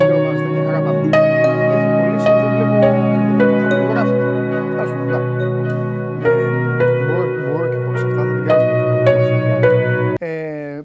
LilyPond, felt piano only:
\new Staff \with { instrumentName = "Felt piano" } { \time 3/4 \key b \major \tempo 4 = 53 cis''4 dis''4 dis''8 cis''8 | b'2 r8 ais'8 | b'4. dis''8 cis''8 b'8 | }